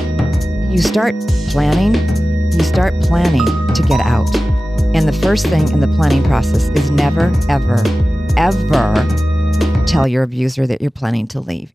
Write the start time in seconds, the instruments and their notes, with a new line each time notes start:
Already playing: detuned saw bass D#2, synth keys G#3 D#4 F#4 B4, analog synth pad G#3, synth texture D#5
0.19 detuned saw bass D#2, low bongo
0.33 kick, low bongo, shaker
0.41 shaker
0.55 detuned saw bass G#1
0.62 detuned saw bass B1
0.77 detuned saw bass G#1, shaker
0.83 synth keys G#3 D#4 F#4 B4, snare, shaker
1.21 synth keys G#3, shaker
1.27 detuned saw bass G#1, synth keys D#4 F#4, synth texture D#5, kick, crash, shaker
1.32 synth keys B4
1.50 shaker
1.72 snare, shaker
1.94 detuned saw bass D#2, snare
2.08 low bongo, shaker
2.16 shaker
2.52 shaker
2.58 synth keys G#3 D#4 F#4 B4, snare, shaker
2.74 kick, low bongo
3.00 synth keys G#3 D#4, kick, shaker
3.05 synth keys F#4 B4
3.25 snare, shaker
3.40 synth bell D#6
3.47 snare, shaker
3.69 detuned saw bass D#2, low bongo
3.83 kick, low bongo, shaker
3.91 synth bell B5, shaker
4.27 detuned saw bass G#1, shaker
4.33 synth keys G#3 D#4 F#4 B4, snare, shaker
4.49 kick
4.75 synth keys G#3 D#4, kick, shaker
4.80 synth keys F#4 B4
5.00 shaker
5.23 snare, shaker
5.45 detuned saw bass D#2, snare
5.59 low bongo, shaker
5.67 shaker
6.03 shaker
6.08 synth keys G#3 D#4 F#4, snare, shaker
6.12 synth keys B4
6.24 kick, low bongo
6.50 synth keys G#3 D#4, kick
6.54 synth keys F#4, shaker
6.58 synth keys B4
6.76 snare, shaker
6.98 snare, shaker
7.20 detuned saw bass D#2, low bongo
7.34 kick, low bongo, shaker
7.41 shaker
7.56 detuned saw bass G#1
7.64 detuned saw bass G#2
7.78 shaker
7.84 detuned saw bass D#2, synth keys G#3 D#4 F#4 B4, snare, shaker
8.00 kick
8.26 detuned saw bass G#1, synth keys G#3 D#4, kick, shaker
8.31 synth keys F#4 B4
8.51 shaker
8.73 snare, shaker
8.95 detuned saw bass D#2, snare
9.10 low bongo, shaker
9.17 shaker
9.53 shaker
9.58 synth keys G#3 D#4 F#4 B4, snare, shaker
9.75 kick, low bongo
10.00 synth keys G#3